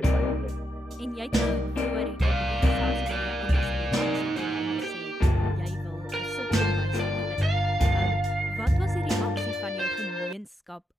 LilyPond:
<<
  \new Staff \with { instrumentName = "Lead electric guitar" } { \time 12/8 \key g \minor \tempo 4. = 46 r2 r8 <d'' f''>8 <d'' f''>8 <bes' d''>8 <bes' d''>8 <ees' c''>8 <ees' c''>8 g'8 | r4 bes'8 c''8 d''8 f''2~ f''16 d''8 c''8. | }
  \new Staff \with { instrumentName = "Tonewheel organ" } { \time 12/8 \key g \minor <bes ees' g' d''>1. | <d' f' bes' a''>1. | }
  \new Staff \with { instrumentName = "Clean electric guitar" } { \time 12/8 \key g \minor <c' ees' bes' d''>8 r4 <ees' bes' d''>8 <c' ees' bes' d''>8 r8 <c' ees' bes' d''>8 r4 <ees' bes' d''>8 r4 | <g bes f' a'>8 r4 <bes f' a'>8 <g bes f' a'>8 r8 <g bes f' a'>8 r4 <bes f' a'>8 r4 | }
  \new Staff \with { instrumentName = "Fingered electric bass" } { \clef bass \time 12/8 \key g \minor c,4. c,4 c,8 c,4 c,8 c8 r4 | g,,4. g,,4 g,,8 g,,4 g,,8 g,8 r4 | }
  \new DrumStaff \with { instrumentName = "Drums" } \drummode { \time 12/8 <hh bd>8 hh8 hh8 <hh sn>8 hh8 <hh bd>8 <hh bd>8 hh8 <hh bd>8 <hh sn>8 hh8 hh8 | <hh bd>8 hh8 hh8 <hh sn>8 hh8 hh8 <hh bd>8 hh8 <hh bd>8 <hh sn>8 hh8 hh8 | }
>>